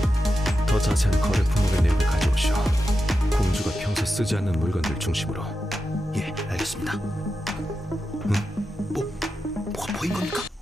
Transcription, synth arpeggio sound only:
0.03 G#3
0.25 G#3
0.47 G#3
0.58 D#4
0.69 G#4
0.91 E4
1.13 D#4
1.24 G#3
1.35 G#3
1.56 G#3
1.78 G#3
1.90 D#4
2.00 G#4
2.22 E4
2.44 D#4
2.55 G#3
2.66 G#3
2.88 G#3
3.10 G#3
3.21 D#4
3.32 G#4
3.54 G#3
3.65 D#4
3.75 G#4
3.97 E4
4.19 D#4
4.31 G#3
4.41 G#3
4.63 G#3
4.85 G#3
4.96 D#4
5.07 G#4
5.29 E4
5.51 D#4
5.62 G#3
5.72 G#3
5.94 G#3
6.16 G#3
6.27 D#4
6.38 G#4
6.60 E4
6.82 D#4
6.93 G#3
7.04 G#3
7.26 G#3
7.48 G#3
7.59 D#4
7.70 G#4
7.91 E4
8.13 D#4
8.25 G#3
8.35 G#3
8.57 G#3
8.79 G#3
8.90 D#4
9.01 G#4
9.23 E4
9.45 D#4
9.56 G#3
9.67 G#3
9.89 G#3
10.11 G#3
10.22 D#4
10.32 G#4

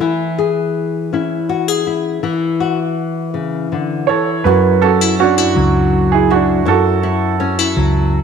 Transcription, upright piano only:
4.07 A4 C#5
4.44 F#4 B4
4.82 F#4 A4
5.20 D4 F#4
6.12 E4 G#4
6.31 D4 F#4
6.68 F#4 A4

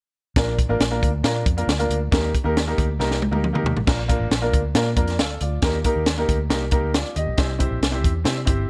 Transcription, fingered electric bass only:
0.36 A#1
0.69 A1
0.80 A#1
1.02 D2
1.23 A#2
1.46 F2
1.67 D2
1.89 D2
2.12 D#2
2.44 D#2
2.78 D2
2.99 C2
3.31 D2
3.64 D#2
3.75 A1
3.87 A#1
4.20 A1
4.30 A#1
4.53 D2
4.75 A#2
4.96 F2
5.19 D2
5.41 D2
5.62 D#2
5.96 D#2
6.29 D2
6.50 C2
6.83 D2
7.16 D#2
7.27 B1
7.38 C2
7.71 A#1
7.81 C2
8.04 E2
8.25 C3
8.47 G1

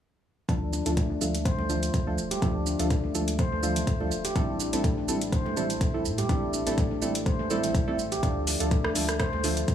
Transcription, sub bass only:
0.49 D2
0.86 D2
1.21 D2
1.58 D2
1.94 D2
2.18 D1
2.42 D2
2.79 D2
3.15 D2
3.52 D2
3.87 D2
4.11 D1
4.36 A1
4.73 A1
5.08 A1
5.46 A1
5.81 A1
6.05 A2
6.29 A1
6.67 A1
7.02 A1
7.39 A1
7.75 G1
7.99 A1
8.23 D2
8.60 D2
8.95 D2
9.33 D2
9.68 D2

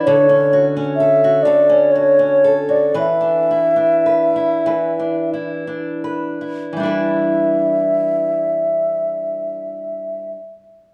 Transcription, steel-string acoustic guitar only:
Already playing: D4 E4
0.07 D3 A4
0.29 C#4
0.53 F#4
0.77 C#4
1.00 A4
1.24 F#4
1.45 D3 A4
1.69 C#4
1.95 F#4
2.19 C#4
2.44 A4
2.69 F#4
2.94 E3 B4
3.21 D4
3.51 E4
3.76 D4
4.06 B4
4.36 E4
4.66 E3 B4
4.99 D4
5.33 E4
5.67 D4
6.04 B4
6.41 E4
6.73 E3 G3
6.80 D4 E4
6.85 B4

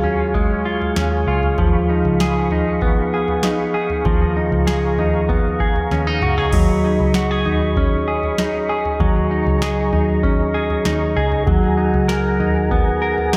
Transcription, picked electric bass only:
0.04 D#2
0.97 D#2
1.27 C#2
1.58 D#2
2.05 C#2
2.52 D#2
4.06 D#2
4.52 C#2
4.98 D#2
5.91 D#2
6.22 C#2
6.53 D#2
7.00 C#2
7.46 D#2
9.00 D#2
9.46 C#2
9.93 D#2
10.86 D#2
11.16 C#2
11.47 D#2
11.94 C#2
12.40 D#2

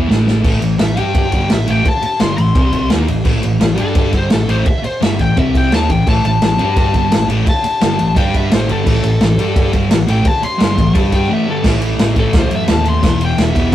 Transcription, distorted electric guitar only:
0.07 A2 E3 A3
0.42 A2 E3 A3
0.60 A2 E3
0.78 A2 E3
0.96 G3 D4 G4
1.31 G2 D3 G3
1.50 A2 E3
1.67 A2 E3 A3
1.84 muted distorted electric guitar stroke
2.02 muted distorted electric guitar stroke
2.20 G2 D3 G3
2.37 A2 E3
2.55 C3 G3 C4
2.90 D#3 A#3 D#4
3.08 A2 E3
3.24 A2 E3 A3
3.42 A2 E3
3.60 A2 E3
3.76 G3 D4 G4
4.12 G2 D3 G3
4.30 A2 E3
4.48 A2 E3 A3
4.66 muted distorted electric guitar stroke
4.83 muted distorted electric guitar stroke
5.01 G2 D3 G3
5.19 A2 E3
5.36 C3 G3 C4
5.71 D#3 A#3 D#4
5.90 A2 E3
6.06 A2 E3 A3
6.24 A2 E3
6.42 A2 E3
6.58 G3 D4 G4
6.92 G2 D3 G3
7.10 A2 E3
7.28 A2 E3 A3
7.46 muted distorted electric guitar stroke
7.63 muted distorted electric guitar stroke
7.81 G2 D3 G3
7.99 A2 E3
8.15 G3 D4 G4
8.50 A2 E3 A3
8.68 G2 D3 G3
8.85 A2 E3 A3
9.04 A2 E3
9.21 A2 E3
9.38 G3 D4 G4
9.72 G2 D3 G3
9.90 A2 E3
10.07 A2 E3 A3
10.26 muted distorted electric guitar stroke
10.42 muted distorted electric guitar stroke
10.58 G2 D3 G3
10.76 A2 E3
10.93 G3 D4 G4
11.28 A2 E3 A3
11.47 G2 D3 G3
11.63 A2 E3
11.68 A3
12.16 E3 A3
12.21 A2
13.01 E2 B2
13.06 E3
13.53 B2 E3
13.59 E2

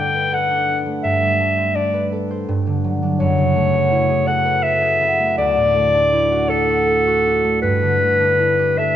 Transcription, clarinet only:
Already playing: G5
0.34 F#5
1.03 E5
1.75 D5
3.19 C#5
4.27 F#5
4.63 E5
5.38 D5
6.49 A4
7.62 B4
8.78 E5

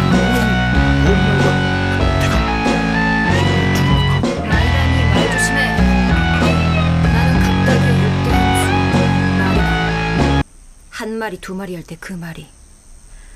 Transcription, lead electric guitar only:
Already playing: E5
0.12 F#5
0.43 F#5
1.06 F#5
2.01 E5
2.48 G#5
2.95 A5
3.26 B5
4.52 B5
5.35 A5
5.80 G#5
6.12 F#5
6.43 E5
6.75 D#5
7.05 G#5
8.33 F#5
8.63 G#5
9.47 E5
9.59 F#5
9.89 G#5

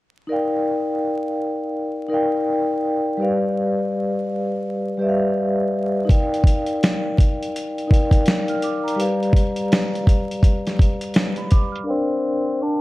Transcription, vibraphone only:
0.27 D#4 A#4 D5
0.32 F5 G5
2.08 D#4 A#4 D5
2.13 F5 G5
3.17 G3 G4 B4
3.21 D5 F5
4.97 G3 G4 B4
5.01 D5 E5
5.09 F5
6.05 D#4 A#4 D5
6.09 F5 G5
7.88 D#4 A#4 D5
7.92 F5 G5
8.49 F6
8.64 D6
8.84 A#5
8.96 G3 G4 B4
9.00 D5 F5
11.37 B5
11.51 D6
11.72 F6
11.84 D4 A#4 D5 F5
11.89 G5

